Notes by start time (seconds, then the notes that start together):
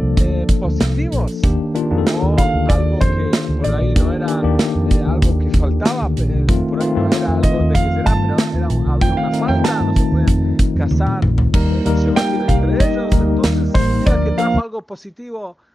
Already playing: F3 A#3 D4 A4 D5
0.02 C2
0.17 D2, kick, closed hi-hat
0.49 muted fingered electric bass stroke, kick, closed hi-hat
0.65 D2
0.80 C2, snare, closed hi-hat
1.12 A#1, closed hi-hat
1.28 closed hi-hat
1.43 D#2 D#3 A#3 D4 G4, kick, closed hi-hat
1.74 D#3 A#3 D4 F4, closed hi-hat
1.90 F2 D#3 A#3 D4 G#4
1.98 A4
2.07 snare, closed hi-hat
2.22 D#2
2.38 F5, kick, closed hi-hat
2.54 D2
2.69 D#2 D5, kick, closed hi-hat
3.01 F2 C5, kick, closed hi-hat
3.33 snare, closed hi-hat
3.49 D2
3.64 A1 D5, closed hi-hat
3.80 A#1
3.95 D#2 D#3 A#3 D4 G4, kick, closed hi-hat
4.27 D#3 A#3 D4 G4, closed hi-hat
4.43 D#2 D#3 A#3 D4 G4
4.59 snare, closed hi-hat
4.75 F2
4.91 kick, closed hi-hat
5.07 D2
5.22 D#2, kick, closed hi-hat
5.54 D#2, kick, closed hi-hat
5.85 snare, closed hi-hat
6.02 D2
6.17 A#1, closed hi-hat
6.33 C2
6.48 F2 D#3 A3 C4 F4, kick, closed hi-hat
6.79 D#3 A3 C4 F4, closed hi-hat
6.96 G2 D#3 A3 C4 F4
7.12 snare, closed hi-hat
7.28 F2
7.43 D#5, kick, closed hi-hat
7.59 D#2
7.75 F2 F5, kick, closed hi-hat
8.06 G2 A5, kick, closed hi-hat
8.38 snare, closed hi-hat
8.54 D#2
8.70 A#1, closed hi-hat
8.86 C2
9.01 F2 D#3 A3 C4 D#4 G5, kick, closed hi-hat
9.17 F5
9.33 D#3 A3 C4 D#4, closed hi-hat
9.48 F2 D#3 A3 C4 D#4 G5
9.56 F4
9.64 A5, snare, closed hi-hat
9.80 G2
9.96 kick, closed hi-hat
10.12 D#2
10.28 F2, kick, closed hi-hat
10.59 muted fingered electric bass stroke, kick, closed hi-hat
10.75 F2
10.91 D#2, high tom
11.07 mid tom
11.22 A#1, mid tom
11.38 floor tom
11.54 D#2 G3 A#3 D#4 G4 A#4, kick, crash
11.85 D#2 G3 A#3 D#4 A#4, closed hi-hat
12.16 G5, snare, closed hi-hat
12.48 C2 F5, kick, closed hi-hat
12.80 D#5, kick, closed hi-hat
13.12 D2 G3 A#3 D#4 A#4, kick, closed hi-hat
13.44 D#2, snare, closed hi-hat
13.74 A1 C5, kick, open hi-hat
14.06 D2 F3 A#3 D4 F4 A#4 D5, kick, closed hi-hat
14.37 F3 A#3 D4 A#4 F5, closed hi-hat
14.54 D2